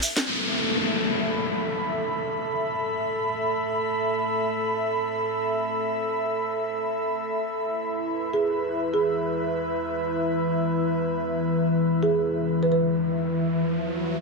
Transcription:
Already playing: E5
0.02 open hi-hat, shekere
0.17 snare, closed hi-hat, shekere
0.26 A3 A4, downlifter
0.44 E5
1.04 B5
7.64 E3 E4 G#4 B4
8.04 B4
8.33 G#4
8.94 G#4
11.33 riser
12.03 G#4
12.63 B4
12.72 B4

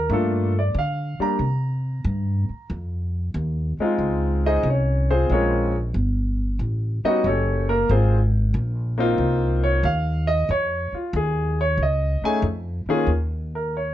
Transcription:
Already playing: A#4
0.09 G2 A3 A#3 D4 F4 A4
0.59 D5
0.74 D3
0.79 F5
1.19 G3 A#3 D4 G4 A#5, muted upright bass stroke
1.39 C3
2.04 G2
2.49 muted upright bass stroke
2.70 F2
3.34 D#2
3.79 G#3 C4 D#4 F4, muted upright bass stroke
3.98 C#2
4.46 D#4 G#4 C5 D#5
4.63 C2
4.70 C#4 C#5
5.11 C4 F4 G#4 C5
5.29 A#1 G#3 C4 C#4 F4 G#4 A#4 C#5
5.94 G1
6.59 A1
7.04 G3 B3 C#4 D#4 F#4 D#5, muted upright bass stroke
7.24 F#1 C#4 G4 A4 C#5
7.69 A#3 A#4
7.89 G#1 C4 F4 G#4 C5
8.54 A#1
8.98 A#3 C4 D#4 F4
9.18 C2
9.64 C#5
9.83 D#2 F5
10.27 D#5
10.49 F2 C#5
10.92 F4, muted upright bass stroke
11.13 D#2 G#4
11.61 C#5
11.78 C#2
11.83 D#5
12.22 A3 C#4 D#4 G#4 G#5, muted upright bass stroke
12.42 F2
12.86 D#3 A#3 C#4 F4 G#4, muted upright bass stroke
13.07 D#2
13.55 A#4
13.77 C#5

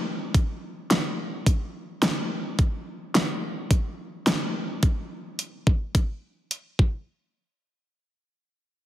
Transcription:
0.34 kick, closed hi-hat
0.91 snare, closed hi-hat
1.46 kick, closed hi-hat
2.02 snare, closed hi-hat
2.59 kick, closed hi-hat
3.15 snare, closed hi-hat
3.71 kick, closed hi-hat
4.27 snare, closed hi-hat
4.83 kick, closed hi-hat
5.39 closed hi-hat
5.67 kick
5.95 kick, closed hi-hat
6.51 closed hi-hat
6.79 kick

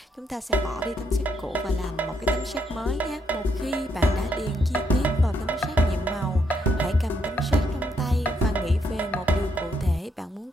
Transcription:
0.53 cowbell, djembe bass
0.68 djembe slap
0.82 cowbell
0.97 djembe slap, djembe tone
1.11 djembe bass
1.26 cowbell, djembe slap
1.55 cowbell, djembe tone
1.69 djembe bass
1.84 djembe slap
1.99 cowbell
2.13 djembe tone
2.27 cowbell, djembe bass
2.42 djembe slap
2.57 cowbell
2.71 djembe slap, djembe tone
2.86 djembe bass
3.00 cowbell, djembe slap
3.29 cowbell, djembe tone
3.45 djembe bass
3.60 djembe slap
3.73 cowbell
3.89 djembe tone
4.02 bombo rim, bombo low, cowbell, djembe slap, low conga, djembe bass
4.17 high conga, djembe tone
4.32 cowbell
4.47 djembe slap, high conga
4.61 bombo low
4.75 bombo rim, cowbell, djembe tone
4.90 djembe slap, high conga, low conga, djembe bass
5.05 cowbell, djembe slap, high conga
5.19 bombo low
5.34 djembe slap, djembe tone
5.49 cowbell, high conga
5.63 bombo rim, high conga
5.77 bombo rim, bombo low, cowbell, djembe slap, djembe bass, low conga
5.93 djembe tone, high conga
6.07 cowbell
6.22 djembe slap, high conga
6.35 bombo low
6.50 bombo rim, cowbell
6.66 djembe slap, high conga, low conga, djembe bass
6.79 bombo rim, cowbell, djembe slap, high conga
6.94 bombo low
7.10 djembe slap, djembe tone
7.24 cowbell, high conga
7.38 bombo rim, high conga
7.53 bombo rim, bombo low, cowbell, djembe slap, djembe bass, low conga
7.68 djembe tone, high conga
7.82 cowbell
7.98 djembe slap, high conga
8.11 bombo low
8.26 bombo rim, cowbell, djembe tone
8.41 djembe slap, high conga, low conga, djembe bass
8.55 bombo rim, cowbell, djembe slap
8.70 bombo low
8.85 djembe slap, djembe tone
8.99 cowbell, high conga
9.14 bombo rim, high conga
9.28 bombo rim, bombo low, cowbell, djembe slap, low conga, djembe bass
9.43 bombo rim, djembe tone
9.57 cowbell, high conga
9.73 djembe slap, high conga
9.86 bombo low

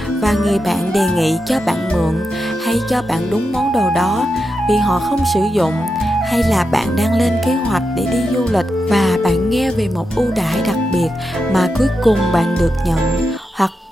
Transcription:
Already playing: E2
0.05 C4 E4
0.25 D2 D3 D5
0.47 F5
0.66 D3 A3 D4 F4
0.87 D4 F4 A5
1.07 A1 A2
1.18 F5
1.49 D3 A3 D4 F4 E5
1.69 D4 F4 E5
1.90 D2 D3 D5
2.10 C5
2.30 D3 A3 D4 F4
2.51 D4 F4
2.71 A1 A2
3.12 D3 A3 D4 F4
3.33 D4 F4
3.54 E2 G#5
3.74 G#5
3.95 E3 G#3 B3 E4
4.16 B3 E4 A5
4.36 B1 B2
4.47 B5
4.58 G#5
4.77 E3 G#3 B3 E4
4.97 B3 E4 G#5
5.17 E2 G#5
5.40 G#5
5.58 E3 G#3 B3 E4 E5
5.80 A5
6.00 D2 B2 G#5
6.21 E5
6.41 E2 E3 G#3 B3 E4
6.82 F2 C5
7.03 E5
7.23 F3 A3 C4 F4
7.43 C4 F4 A5
7.64 C2 C3
7.75 F5
8.05 F3 A3 C4 F4 E5
8.26 C4 F4 D5
8.46 F2 C5
8.68 A4
8.87 F3 A3 C4 F4
9.28 C2 F2
9.70 G#2
10.10 A1 A2 C5
10.32 E5
10.51 E3 A3 C4 E4 A4 C5
10.72 C4 E4 A5
10.92 E1 E2
11.03 F5
11.32 E3 A3 C4 E4 A4 C5 E5
11.54 C4 E4 E5
11.75 A1 A2 D5
11.96 C5
12.15 E3 A3 C4 E4 A4 C5
12.56 E1 E2
12.77 G#5
12.96 E3 A3 C4 E4 A4 C5 A5
13.17 C4 E4

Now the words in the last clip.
và người bạn đề nghị cho bạn mượn hay cho bạn đúng món đồ đó vì họ không sử dụng hay là bạn đang lên kế hoạch để đi du lịch và bạn nghe về một ưu đãi đặc biệt mà cuối cùng bạn được nhận, hoặc